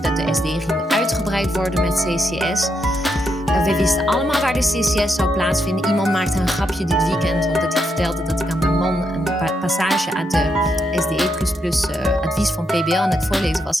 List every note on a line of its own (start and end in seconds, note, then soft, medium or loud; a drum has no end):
0.00 1.72 E3 medium
0.00 6.87 C#4 medium
0.05 0.26 A1 loud
0.05 1.75 E3 medium
0.05 1.73 C#4 medium
0.05 3.44 A4 medium
0.05 1.74 A4 medium
0.05 0.24 A5 loud
0.05 0.25 A6 medium
0.05 kick loud
0.05 closed hi-hat medium
0.26 0.37 A2 loud
0.26 0.46 C#5 medium
0.26 0.46 C#6 medium
0.37 0.71 A1 loud
0.37 kick medium
0.69 0.79 E2 loud
0.69 0.89 D#5 medium
0.69 0.89 D#6 medium
0.69 cross-stick loud
0.69 closed hi-hat medium
0.91 1.73 E5 medium
0.91 1.73 E6 medium
0.91 snare loud
0.91 clap medium
0.91 closed hi-hat medium
0.98 closed hi-hat medium
1.05 closed hi-hat medium
1.12 1.43 A1 loud
1.12 kick loud
1.12 closed hi-hat medium
1.19 closed hi-hat medium
1.27 closed hi-hat medium
1.44 1.75 A1 loud
1.44 kick loud
1.44 closed hi-hat medium
1.54 cross-stick loud
1.54 closed hi-hat loud
1.65 closed hi-hat loud
1.75 2.32 F#1 loud
1.75 3.23 F#3 medium
1.75 3.46 F#3 medium
1.75 3.23 C#4 medium
1.75 3.24 A4 medium
1.75 1.96 D#5 medium
1.75 1.96 D#6 loud
1.75 kick loud
1.75 closed hi-hat medium
1.98 2.18 E5 medium
1.98 2.17 E6 medium
2.30 2.81 C#2 loud
2.41 2.61 F#5 medium
2.41 2.60 F#6 medium
2.41 cross-stick loud
2.41 closed hi-hat medium
2.62 2.82 C#5 medium
2.62 2.81 C#6 medium
2.62 closed hi-hat medium
2.83 3.07 F#1 loud
2.83 3.03 B5 medium
2.83 3.03 B6 medium
2.83 kick loud
2.83 closed hi-hat medium
2.94 closed hi-hat medium
3.05 3.15 A2 loud
3.05 3.24 A5 medium
3.05 3.25 A6 medium
3.05 snare loud
3.05 clap loud
3.05 closed hi-hat medium
3.12 3.47 F#1 loud
3.12 kick loud
3.12 closed hi-hat medium
3.19 closed hi-hat soft
3.26 3.48 F#3 medium
3.26 3.47 C#4 soft
3.26 3.48 A4 medium
3.26 cross-stick loud
3.26 closed hi-hat loud
3.47 3.68 C#2 loud
3.47 6.86 E3 medium
3.47 8.58 E3 medium
3.47 6.87 C#4 medium
3.47 6.87 G#4 medium
3.47 6.88 G#4 medium
3.47 4.72 D#5 loud
3.47 3.67 G#5 loud
3.47 3.68 G#6 medium
3.47 kick loud
3.47 closed hi-hat medium
3.69 3.80 C#2 loud
3.69 3.89 B5 medium
3.69 3.89 B6 medium
3.80 4.52 C#2 loud
3.80 kick medium
4.12 4.32 C#5 medium
4.12 4.32 C#6 medium
4.12 cross-stick loud
4.12 closed hi-hat medium
4.34 5.16 D#5 medium
4.34 5.15 D#6 medium
4.34 snare loud
4.34 clap medium
4.34 closed hi-hat medium
4.41 closed hi-hat medium
4.48 closed hi-hat medium
4.55 4.86 C#2 loud
4.55 kick loud
4.55 closed hi-hat medium
4.62 closed hi-hat medium
4.69 closed hi-hat medium
4.87 5.18 C#2 loud
4.87 kick loud
4.87 closed hi-hat medium
4.97 cross-stick loud
4.97 closed hi-hat loud
5.08 closed hi-hat medium
5.19 5.50 C#2 loud
5.19 5.39 C#5 medium
5.19 5.39 C#6 loud
5.19 kick loud
5.19 closed hi-hat medium
5.41 5.61 D#5 medium
5.41 5.60 D#6 medium
5.52 6.24 G#2 loud
5.52 kick medium
5.84 6.04 E5 medium
5.84 6.03 E5 medium
5.84 6.03 E6 medium
5.84 cross-stick loud
5.84 closed hi-hat medium
6.05 6.87 F#5 medium
6.05 6.87 F#6 medium
6.05 closed hi-hat medium
6.26 6.57 G#2 loud
6.26 kick loud
6.26 closed hi-hat medium
6.37 kick loud
6.37 closed hi-hat medium
6.48 snare loud
6.48 clap medium
6.48 closed hi-hat medium
6.59 6.82 C#2 loud
6.59 kick loud
6.69 cross-stick loud
6.69 closed hi-hat loud
6.80 6.90 E2 loud
6.90 7.11 A1 loud
6.90 8.58 E3 medium
6.90 10.30 C#4 medium
6.90 8.59 C#4 medium
6.90 10.30 A4 medium
6.90 8.60 A4 medium
6.90 8.15 D#5 loud
6.90 7.10 A5 loud
6.90 7.11 A6 medium
6.90 kick loud
6.90 closed hi-hat medium
7.12 7.22 A2 loud
7.12 7.32 C#5 medium
7.12 7.32 C#6 medium
7.23 7.57 A1 loud
7.23 kick loud
7.55 7.65 E2 loud
7.55 7.75 D#5 medium
7.55 7.74 D#6 medium
7.55 cross-stick loud
7.55 closed hi-hat medium
7.76 8.59 E5 medium
7.76 8.58 E6 medium
7.76 snare loud
7.76 clap medium
7.76 closed hi-hat medium
7.84 closed hi-hat medium
7.91 closed hi-hat medium
7.98 8.29 A1 loud
7.98 kick loud
7.98 closed hi-hat medium
8.05 closed hi-hat medium
8.12 closed hi-hat medium
8.30 8.61 A1 loud
8.30 kick loud
8.30 closed hi-hat medium
8.40 cross-stick loud
8.40 closed hi-hat loud
8.51 closed hi-hat loud
8.61 9.17 F#1 loud
8.61 10.08 F#3 medium
8.61 10.32 F#3 medium
8.61 10.09 C#4 medium
8.61 10.10 A4 medium
8.61 8.82 D#5 medium
8.61 8.81 D#6 loud
8.61 kick loud
8.61 closed hi-hat medium
8.84 9.03 E5 medium
8.84 9.03 E6 medium
9.16 9.46 C#2 loud
9.26 9.87 C#5 medium
9.26 9.46 F#5 medium
9.26 9.46 F#6 medium
9.26 cross-stick loud
9.26 closed hi-hat medium
9.48 9.68 C#5 medium
9.48 9.67 C#6 medium
9.48 closed hi-hat medium
9.69 9.89 B5 medium
9.69 9.89 B6 medium
9.69 closed hi-hat medium
9.80 closed hi-hat medium
9.91 10.10 A5 medium
9.91 10.10 A6 medium
9.91 snare loud
9.91 clap medium
9.91 closed hi-hat medium
9.98 closed hi-hat medium
10.05 closed hi-hat soft
10.12 10.33 F#3 medium
10.12 10.33 C#4 soft
10.12 10.34 A4 medium
10.12 cross-stick loud
10.12 closed hi-hat loud
10.33 10.54 C#2 loud
10.33 13.72 E3 medium
10.33 13.72 C#4 medium
10.33 13.72 G#4 medium
10.33 11.58 D#5 loud
10.33 10.53 G#5 loud
10.33 10.53 G#6 medium
10.33 kick loud
10.33 closed hi-hat medium
10.55 10.65 C#2 loud
10.55 10.74 B5 medium
10.55 10.75 B6 medium
10.66 11.38 C#2 loud
10.66 kick loud
10.98 11.18 C#5 medium
10.98 11.17 C#6 medium
10.98 cross-stick loud
10.98 closed hi-hat medium
11.19 12.01 D#5 medium
11.19 12.01 D#6 medium
11.19 snare loud
11.19 clap medium
11.19 closed hi-hat medium
11.26 closed hi-hat medium
11.34 closed hi-hat medium
11.41 11.72 C#2 loud
11.41 kick loud
11.41 closed hi-hat medium
11.48 closed hi-hat medium
11.55 closed hi-hat medium
11.73 12.04 C#2 loud
11.73 kick loud
11.73 closed hi-hat medium
11.83 cross-stick loud
11.83 closed hi-hat loud
11.94 closed hi-hat loud
12.05 12.36 C#2 loud
12.05 12.25 C#5 medium
12.05 12.24 C#6 loud
12.05 kick loud
12.05 closed hi-hat medium
12.27 12.46 D#5 medium
12.27 12.46 D#6 medium
12.37 13.09 G#2 loud
12.37 kick loud
12.69 12.90 E5 medium
12.69 12.89 E5 medium
12.69 12.89 E6 medium
12.69 cross-stick loud
12.69 closed hi-hat medium
12.91 13.72 F#5 medium
12.91 13.72 F#6 medium
12.91 closed hi-hat medium
13.12 13.43 G#2 loud
13.12 kick loud
13.12 closed hi-hat medium
13.23 kick loud
13.23 closed hi-hat medium
13.34 snare loud
13.34 clap loud
13.34 closed hi-hat medium
13.44 13.67 C#2 loud
13.44 kick loud
13.54 cross-stick loud
13.54 closed hi-hat loud
13.66 13.72 E2 loud